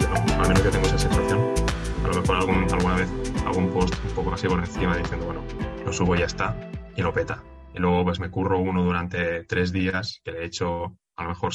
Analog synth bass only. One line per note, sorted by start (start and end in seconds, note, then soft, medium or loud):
0.28 0.65 G1 loud
0.72 1.07 G1 medium
1.13 1.24 A1 medium
1.56 1.91 A1 medium
1.97 2.08 A1 medium
2.53 2.97 A1 loud
2.96 3.31 E1 medium
3.37 3.48 A1 medium
3.80 4.15 A1 medium
4.21 4.32 A1 medium
4.77 5.22 A1 loud
5.20 5.55 E1 medium
5.61 5.72 F1 medium
6.04 6.40 F1 medium
6.45 6.56 F1 loud
7.01 7.46 F1 loud
7.45 7.80 C2 medium
7.86 7.97 F1 medium
8.29 8.64 F1 medium
8.70 8.81 F1 loud
9.26 9.71 F1 medium
9.69 10.04 C2 medium